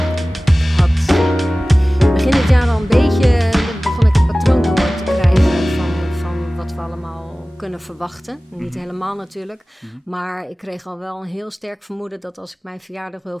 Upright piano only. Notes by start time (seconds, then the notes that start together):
1.09 C#4 D#4 F4 F#4 G#4
1.18 A#4
2.00 F#3 C#4 D#4 F4 G#4
2.92 G#3 B3 D#4 F4 G4
3.86 B5
4.16 A#5
4.35 G#5
4.45 G#3 B3 D4 E4 F#4
4.65 F#5
4.78 D5
5.08 C#5
5.31 F#3 A#3
5.39 C#4 D#4
5.46 F4